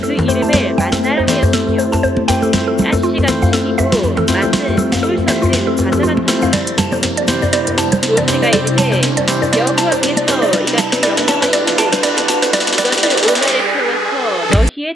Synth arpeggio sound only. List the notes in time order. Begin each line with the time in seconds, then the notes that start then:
0.03 A4
0.28 C5
0.42 A5
0.53 C5
0.78 G5
0.93 A4
1.18 C5
1.43 C5
1.54 A4
1.78 C5
1.92 A5
2.03 C5
2.28 G5
2.42 A4
2.68 A4
2.93 A4
3.03 F4
3.28 A4
3.42 F5
3.53 A4
3.78 E5
3.92 F4
4.17 A4
4.42 A4
4.53 F4
4.78 A4
4.92 F5
5.03 A4
5.28 E5
5.42 F4
5.67 A4
5.92 A4
6.03 F4
6.28 A4
6.42 F5
6.53 D5
6.78 A5
6.92 C5
7.17 D5
7.42 D5
7.53 D5
7.78 A5
7.92 C5
8.17 D5
8.42 D5
8.53 D5
8.78 A5
8.92 C5
9.17 D5
9.42 D5
9.53 D5
9.78 A5
9.92 C5
10.17 D5
10.42 D5
10.53 D5
10.78 A5
10.92 B4
11.03 D5
11.28 A5
11.43 B4
11.53 D5
11.78 A5
11.92 B4
12.03 D5
12.28 A5
12.42 B4
12.53 D5
12.78 D5
13.03 D5
13.28 D5
14.54 A4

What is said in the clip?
그 이름을 만나라 하였으며 가시같이 희고 맛은 꿀 섞은 과자 같았더라. 모세가 이르되 여호와께서 이같이 명령하시기를 이것을 오멜에 채워서 너희의